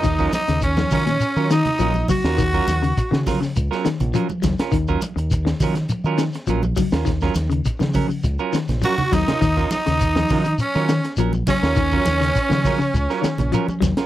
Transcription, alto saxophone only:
\new Staff \with { instrumentName = "Alto saxophone" } { \time 4/4 \key ees \minor \tempo 4 = 102 ees'8 ees'8 des'8 des'4 ees'4 ges'8~ | ges'4. r2 r8 | r1 | r2. ges'8 ees'8~ |
ees'8 ees'4. des'4 r8 des'8~ | des'2.~ des'8 r8 | }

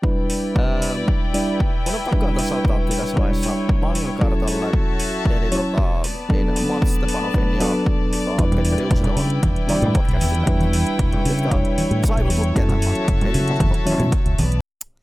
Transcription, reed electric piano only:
\new Staff \with { instrumentName = "Reed electric piano" } { \time 4/4 \key e \dorian \tempo 4 = 115 <g d' e' b'>2~ <g d' e' b'>8 <g d' e' d''>8 r4 | <g d' e' b'>2 <g d' e' cis''>2 | <fis cis' e' a'>2~ <fis cis' e' a'>8 <fis cis' e' cis''>8 r4 | <fis b d' a'>2 <fis b d' b'>8 <fis b d' a'>4. |
<g d' e' b'>2~ <g d' e' b'>8 <g d' e' d''>8 r4 | <g d' e' b'>2 <g d' e' cis''>2 | <fis cis' e' a'>2~ <fis cis' e' a'>8 <fis cis' e' cis''>8 r4 | }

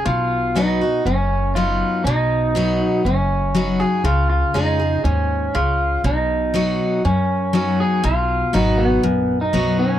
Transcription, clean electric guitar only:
\new Staff \with { instrumentName = "Clean electric guitar" } { \time 4/4 \key ces \lydian \tempo 4 = 120 f'4 ees'4 des'4 f'4 | ees'2 des'4. aes'8 | f'8 f'8 ees'4 des'4 f'4 | ees'2 des'4 des'8 aes'8 |
f'4 ees'8 ces'4~ ces'16 ees'8. des'8 | }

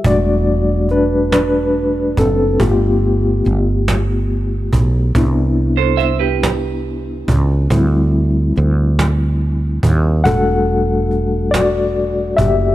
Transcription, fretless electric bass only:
\new Staff \with { instrumentName = "Fretless electric bass" } { \clef bass \time 6/8 \key e \minor \tempo 4. = 47 e,,2~ e,,8 fis,,8 | g,,4 g,,4. b,,8 | c,2~ c,8 cis,8 | d,4 d,4. dis,8 |
e,,2~ e,,8 fis,,8 | }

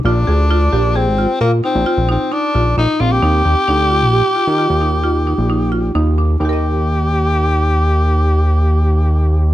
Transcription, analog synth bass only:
\new Staff \with { instrumentName = "Analog synth bass" } { \clef bass \time 7/4 \key ees \major \tempo 4 = 132 bes,,8 d,4 bes,,8. aes,,8 r16 bes,8 r16 bes,,16 r16 bes,,8 r8. bes,,8 bes,,16 r16 bes,,8 | ees,8 ees,16 r16 d,8. bes,,8 r8 ees8 ees,4. bes,,4~ bes,,16 ees,4 | ees,1.~ ees,4 | }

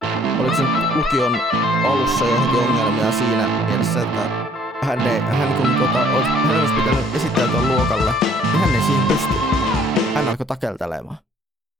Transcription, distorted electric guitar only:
\new Staff \with { instrumentName = "Distorted electric guitar" } { \clef bass \time 4/4 \key a \minor \tempo 4 = 139 <a, e>16 <a, e>16 <c g>16 <a, e>8 <a, e>16 <a, e>16 <a, e>8 r4 r16 <a, e>16 <a, e>16~ | <a, e>16 <g, d g>8. <d a d'>8 <a, e>16 <c g c'>8 <d a d'>8. <a e' a'>4 | <a, e>16 <a, e>16 <c g>16 <a, e>8 <a, e>16 <a, e>16 <a, e>8 r4 r16 <a, e>16 <a, e>16~ | <a, e>16 <g, d g>8. <d a d'>8 <a, e>16 <c g c'>8 <d a d'>8. <a e' a'>4 |
<a, e>16 <a, e>16 <c g>16 <a, e>8 <a, e>16 <a, e>16 <a, e>8 r4 r16 <a, e>16 <a, e>16~ | <a, e>16 <g, d g>8. <d a d'>8 <a, e>16 <c g c'>8 <d a d'>8. <a e' a'>4 | }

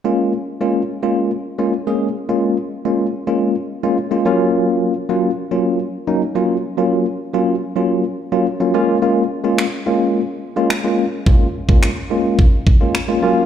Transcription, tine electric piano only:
\new Staff \with { instrumentName = "Tine electric piano" } { \time 4/4 \key bes \minor \tempo 4 = 107 <aes bes des' f'>8 r8 <aes bes des' f'>16 r8 <aes bes des' f'>8 r8 <aes bes des' f'>16 r16 <aes bes des' aes'>16 r8 | <aes bes des' f'>8 r8 <aes bes des' f'>16 r8 <aes bes des' f'>8 r8 <aes bes des' f'>16 r16 <aes bes des' f'>16 <ges bes des' f'>8~ | <ges bes des' f'>8. r16 <ges bes des' f'>16 r8 <ges bes des' f'>8 r8 <ges bes des' ees'>16 r16 <ges bes des' f'>16 r8 | <ges bes des' f'>8 r8 <ges bes des' f'>16 r8 <ges bes des' f'>8 r8 <ges bes des' f'>16 r16 <ges bes des' f'>16 <aes bes des' f'>8 |
<aes bes des' f'>16 r8 <aes bes des' f'>16 r8 <aes bes des' f'>8 r8. <aes bes des' f'>16 r16 <aes bes des' f'>16 r8 | <aes bes des' f'>16 r8 <aes bes des' f'>16 r8 <aes bes des' f'>8 r8. <aes bes des' f'>16 r16 <aes bes des' f'>16 <ges bes des' f'>8 | }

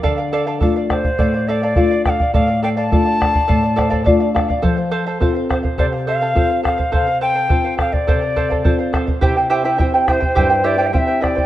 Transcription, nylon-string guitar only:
\new Staff \with { instrumentName = "Nylon-string guitar" } { \time 4/4 \key d \minor \tempo 4 = 104 << { r1 | r2 r8 c''8 d''8 f''8 | r1 | r1 |
r1 | } \\ { d4 <a d' f'>4 a,4 <a d' f'>4 | a,4 <a d' f'>4 a,4 <a d' f'>4 | f4 <c' f' a'>4 c4 <c' f' a'>4 | c4 <c' f' a'>4 c4 <c' f' a'>4 |
c4 <c' e' g'>4 g,4 <c' e' g'>4 | } >> }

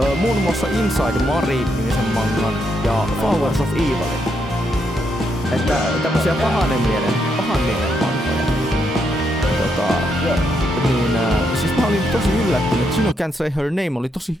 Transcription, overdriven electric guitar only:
\new Staff \with { instrumentName = "Overdriven electric guitar" } { \time 4/4 \key ees \major \tempo 4 = 128 <c g c' ees'>1 | <aes, ees aes c' ees'>1 | <bes, f bes c'>1 | <ees g bes ees' g'>4 <g bes ees' g'>8 <bes ees' g'>4 <bes ees' g'>8 <ees g bes ees' g'>4 |
<ees g bes ees' g'>4 <g bes ees' g'>8 <bes ees' g'>4 <bes ees' g'>8 <ees g bes ees' g'>4 | <f c' ees' a'>4 <f c' ees' a'>8 <c' ees' a'>4 <c' ees' a'>8 <f c' ees' a'>4 | <f c' ees' a'>4 <f c' ees' a'>8 <c' ees' a'>4 <c' ees' a'>8 <f c' ees' a'>4 | }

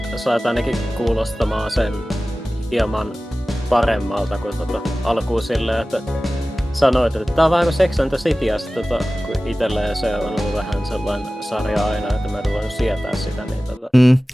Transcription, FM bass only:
\new Staff \with { instrumentName = "FM bass" } { \clef bass \time 4/4 \key e \mixolydian \tempo 4 = 87 gis,,8 r16 gis,,16 gis,,8 gis,,8 gis,,8 gis,,8 gis,,8 a,,8 | b,,8 r16 b,,16 b,,8 b,,8 b,,8 a,,8 b,,8 b,,8 | cis,8 r16 cis,16 cis,8 cis,8 cis,8 b,,8 cis,8 eis,,8 | fis,,8 r16 fis,,16 fis,,8 fis,,8 fis,,8 e,,8 fis,,8 gis,,8~ |
gis,,8 r16 gis,,16 gis,,8 gis,,8 gis,,8 gis,,8 gis,,8 a,,8 | }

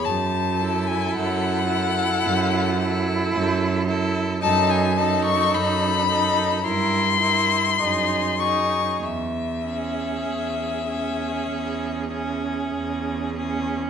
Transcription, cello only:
\new Staff \with { instrumentName = "Cello" } { \clef bass \time 4/4 \key cis \minor \tempo 4 = 54 fis,4 fis,4 fis,4 fis,4 | fis,4 fis,4 g,4 fis,4 | e,4 e,4 e,4 e,4 | }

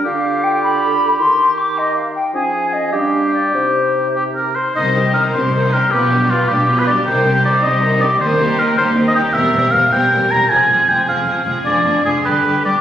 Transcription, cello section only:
\new Staff \with { instrumentName = "Cello section" } { \clef bass \time 6/8 \key c \minor \tempo 4. = 104 r2. | r2. | r2. | r2. |
c4. c4. | b,4. b,4. | c4. c4. | ees,4. ees,4. |
e,8 e,8 e,8 e,8 e,8 e,8 | f,8 f,8 f,8 f,8 f,8 f,8 | f,8 f,8 f,8 g,8 g,8 g,8 | }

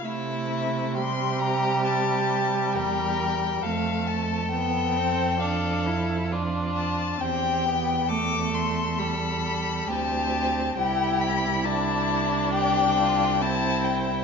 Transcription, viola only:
\new Staff \with { instrumentName = "Viola" } { \time 4/4 \key c \major \tempo 4 = 67 a4 g2. | a4 b8 c'8 d'8 e'8 d'4 | c'8 b8 a4 g4 c'4 | e'4 d'2 c'4 | }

